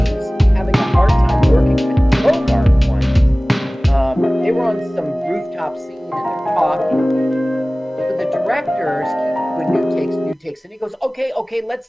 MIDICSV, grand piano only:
0, 0, Header, 1, 2, 480
1, 0, Start_track
1, 0, Tempo, 689655
1, 998, Time_signature, 4, 2, 24, 8
1, 7191, End_track
2, 0, Start_track
2, 0, Title_t, "Grand piano"
2, 0, Program_c, 0, 0
2, 0, Control_c, 0, 64, 127
2, 0, Note_on_c, 0, 53, 83
2, 0, Note_on_c, 0, 60, 70
2, 0, Note_on_c, 0, 67, 72
2, 0, Note_on_c, 0, 68, 72
2, 0, Note_on_c, 0, 75, 88
2, 504, Note_off_c, 0, 75, 0
2, 521, Note_on_c, 0, 86, 64
2, 524, Note_on_c, 0, 80, 58
2, 649, Note_off_c, 0, 86, 0
2, 651, Note_off_c, 0, 80, 0
2, 658, Note_on_c, 0, 84, 79
2, 662, Note_on_c, 0, 79, 69
2, 755, Note_off_c, 0, 84, 0
2, 757, Note_off_c, 0, 79, 0
2, 759, Note_on_c, 0, 82, 75
2, 763, Note_on_c, 0, 77, 63
2, 888, Note_off_c, 0, 82, 0
2, 890, Note_off_c, 0, 77, 0
2, 897, Note_on_c, 0, 80, 70
2, 901, Note_on_c, 0, 75, 56
2, 958, Note_off_c, 0, 53, 0
2, 964, Note_off_c, 0, 60, 0
2, 971, Note_off_c, 0, 67, 0
2, 975, Note_on_c, 0, 48, 80
2, 977, Note_off_c, 0, 68, 0
2, 989, Note_on_c, 0, 60, 74
2, 1001, Note_on_c, 0, 63, 72
2, 1008, Control_c, 0, 64, 0
2, 1015, Note_on_c, 0, 70, 74
2, 1028, Note_on_c, 0, 73, 71
2, 1064, Note_off_c, 0, 73, 0
2, 1073, Note_on_c, 0, 74, 81
2, 1112, Control_c, 0, 64, 127
2, 1124, Note_off_c, 0, 80, 0
2, 1126, Note_off_c, 0, 75, 0
2, 2879, Note_off_c, 0, 48, 0
2, 2886, Note_off_c, 0, 60, 0
2, 2892, Note_off_c, 0, 63, 0
2, 2894, Note_on_c, 0, 53, 76
2, 2899, Note_off_c, 0, 70, 0
2, 2907, Note_on_c, 0, 60, 67
2, 2921, Note_on_c, 0, 67, 66
2, 2927, Control_c, 0, 64, 0
2, 2928, Note_off_c, 0, 74, 0
2, 2934, Note_on_c, 0, 68, 67
2, 2946, Note_on_c, 0, 75, 85
2, 3039, Control_c, 0, 64, 127
2, 4109, Note_off_c, 0, 75, 0
2, 4257, Note_on_c, 0, 84, 64
2, 4262, Note_on_c, 0, 79, 52
2, 4345, Note_on_c, 0, 82, 64
2, 4350, Note_on_c, 0, 77, 58
2, 4354, Note_off_c, 0, 84, 0
2, 4357, Note_off_c, 0, 79, 0
2, 4481, Note_off_c, 0, 82, 0
2, 4483, Note_off_c, 0, 77, 0
2, 4491, Note_on_c, 0, 80, 71
2, 4495, Note_on_c, 0, 75, 58
2, 4591, Note_off_c, 0, 80, 0
2, 4592, Note_on_c, 0, 77, 70
2, 4593, Note_off_c, 0, 75, 0
2, 4596, Note_on_c, 0, 72, 60
2, 4724, Note_off_c, 0, 77, 0
2, 4725, Note_on_c, 0, 75, 68
2, 4726, Note_off_c, 0, 72, 0
2, 4729, Note_on_c, 0, 70, 50
2, 4798, Note_off_c, 0, 53, 0
2, 4805, Note_off_c, 0, 60, 0
2, 4809, Note_on_c, 0, 48, 74
2, 4812, Note_off_c, 0, 67, 0
2, 4818, Note_off_c, 0, 68, 0
2, 4821, Note_on_c, 0, 60, 71
2, 4835, Note_on_c, 0, 63, 67
2, 4837, Note_off_c, 0, 70, 0
2, 4846, Control_c, 0, 64, 0
2, 4847, Note_on_c, 0, 70, 66
2, 4862, Note_on_c, 0, 72, 88
2, 4958, Note_off_c, 0, 75, 0
2, 4981, Control_c, 0, 64, 127
2, 5544, Note_off_c, 0, 72, 0
2, 5554, Note_on_c, 0, 72, 74
2, 5683, Note_off_c, 0, 72, 0
2, 5699, Note_on_c, 0, 74, 71
2, 5793, Note_off_c, 0, 74, 0
2, 5799, Note_on_c, 0, 75, 71
2, 6022, Note_off_c, 0, 75, 0
2, 6036, Note_on_c, 0, 77, 72
2, 6163, Note_off_c, 0, 77, 0
2, 6171, Note_on_c, 0, 79, 64
2, 6269, Note_off_c, 0, 79, 0
2, 6278, Note_on_c, 0, 81, 72
2, 6501, Note_off_c, 0, 81, 0
2, 6512, Note_on_c, 0, 82, 73
2, 6716, Note_off_c, 0, 48, 0
2, 6722, Note_off_c, 0, 60, 0
2, 6729, Note_off_c, 0, 63, 0
2, 6733, Note_on_c, 0, 53, 76
2, 6735, Note_off_c, 0, 70, 0
2, 6738, Note_off_c, 0, 82, 0
2, 6746, Note_on_c, 0, 60, 70
2, 6759, Note_on_c, 0, 67, 68
2, 6766, Control_c, 0, 64, 0
2, 6773, Note_on_c, 0, 68, 67
2, 6785, Note_on_c, 0, 75, 87
2, 6893, Control_c, 0, 64, 127
2, 7191, Note_off_c, 0, 53, 0
2, 7191, Note_off_c, 0, 60, 0
2, 7191, Note_off_c, 0, 67, 0
2, 7191, Note_off_c, 0, 68, 0
2, 7191, Note_off_c, 0, 75, 0
2, 7191, End_track
0, 0, End_of_file